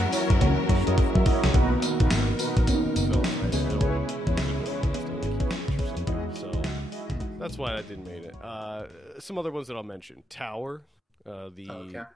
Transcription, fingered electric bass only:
0.30 0.38 F#2 medium
0.41 0.54 C#2 loud
0.69 0.82 F#2 medium
0.88 0.95 F#2 medium
1.15 1.23 F#3 medium
1.44 1.51 C2 medium
1.54 1.75 B1 loud
2.00 2.08 A#1 medium
2.11 2.31 G#1 medium
2.57 2.64 A#1 medium
2.86 muted fingered electric bass stroke soft
2.96 3.16 F#1 loud
3.42 3.50 A#1 medium
3.53 3.66 C#2 loud
3.71 3.78 D2 medium
3.81 4.01 C#2 loud
4.27 4.35 E2 medium
4.38 4.58 C#2 medium
4.83 4.91 C#2 medium
5.12 muted fingered electric bass stroke soft
5.23 5.43 G#1 medium
5.68 5.76 C#3 medium
5.97 6.04 F2 medium
6.07 6.28 E2 loud
6.54 6.61 D#2 medium
6.64 6.84 C#2 medium
7.10 7.17 D#2 medium
7.38 muted fingered electric bass stroke soft
7.49 7.69 B1 medium
7.95 8.02 D#2 medium
8.06 8.18 F#2 loud
8.23 8.31 G2 medium
8.34 8.54 F#2 medium
8.80 8.87 G#2 medium
8.90 9.11 F#2 medium
9.36 9.44 F#2 medium
9.65 9.72 C#2 medium
9.75 9.88 E2 medium
9.93 10.00 F#2 medium
10.21 10.29 A2 medium
10.32 10.44 G#2 medium
10.49 10.57 G2 medium

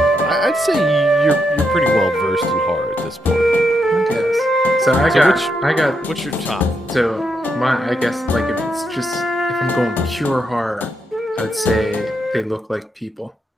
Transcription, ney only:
0.00 0.18 D5 loud
0.19 0.49 D5 medium
0.47 0.76 E5 loud
0.75 1.51 D5 loud
0.75 0.79 D#5 loud
1.51 1.61 D5 medium
1.60 2.15 C5 loud
1.60 1.64 C#5 loud
2.14 2.43 A#4 medium
2.41 3.05 C5 medium
3.26 3.84 A#4 loud
3.83 4.13 A4 medium
4.12 4.41 A#4 medium
4.39 4.94 C5 loud
4.96 5.70 F4 medium
5.69 5.80 G4 medium
5.78 5.87 F4 medium
5.86 5.94 E4 medium
5.93 6.04 F4 medium
7.15 7.45 E4 medium
7.44 7.73 D4 medium
7.71 7.82 B3 medium
7.82 8.32 C4 medium
8.30 8.60 D4 loud
8.59 8.88 E4 medium
8.87 8.93 F#4 medium
8.92 10.38 F4 loud
11.11 11.20 A4 medium
11.18 11.29 A#4 medium
11.27 11.38 A4 medium
11.36 11.46 A#4 medium
11.44 11.51 A4 medium
11.50 11.58 A#4 medium
11.57 11.82 A4 medium
11.80 11.94 A#4 medium
11.93 12.40 C5 medium

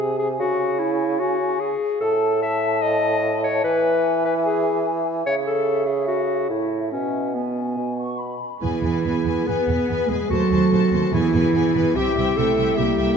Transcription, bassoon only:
0.00 0.36 C3 medium
0.40 1.71 C#3 medium
2.01 3.59 A2 medium
3.63 5.22 E3 medium
5.26 6.51 C#3 medium
6.50 6.92 A2 soft
6.93 7.76 B2 soft
7.77 8.39 B2 soft

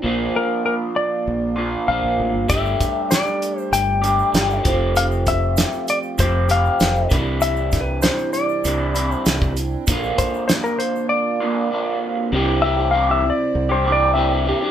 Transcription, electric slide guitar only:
0.36 0.64 A#4 medium
0.66 0.74 A#4 medium
0.96 1.84 D5 medium
1.88 2.49 F5 medium
2.50 3.10 E5 medium
3.11 3.60 D5 medium
3.60 3.75 C5 medium
3.73 4.61 G5 medium
4.97 5.05 F5 loud
5.28 5.89 E5 medium
5.90 5.98 D5 medium
6.20 6.51 C5 medium
6.51 7.08 F5 medium
7.42 7.80 E5 loud
7.81 8.01 B4 medium
8.02 8.33 C5 medium
8.33 9.15 D5 medium
9.15 9.53 C5 medium
10.18 10.46 C5 medium
10.48 10.53 C5 medium
10.64 10.80 A#4 medium
10.79 11.08 C5 medium
11.09 11.98 D5 medium
12.62 12.91 E5 medium
12.91 13.11 F5 loud
13.11 13.34 E5 medium
13.30 13.70 D5 medium
13.72 13.92 C5 medium
13.92 14.13 D5 medium
14.14 14.58 E5 medium

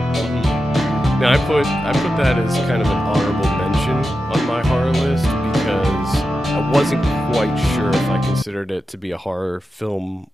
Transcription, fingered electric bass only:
0.00 0.40 E1 medium
0.44 1.00 D1 medium
1.04 1.32 C2 medium
1.34 1.62 D1 medium
1.64 1.92 G1 medium
1.94 2.22 A1 medium
2.23 2.80 F1 medium
2.84 3.40 D1 medium
3.44 3.72 G1 medium
3.73 4.02 D1 medium
4.06 4.33 D1 medium
4.64 5.20 E1 medium
5.24 5.80 D1 medium
5.84 6.12 C2 medium
6.14 6.42 D1 medium
6.44 6.72 G1 medium
6.75 7.03 A1 medium
7.04 7.60 D1 medium
7.63 7.92 E1 medium
7.94 8.42 C2 medium

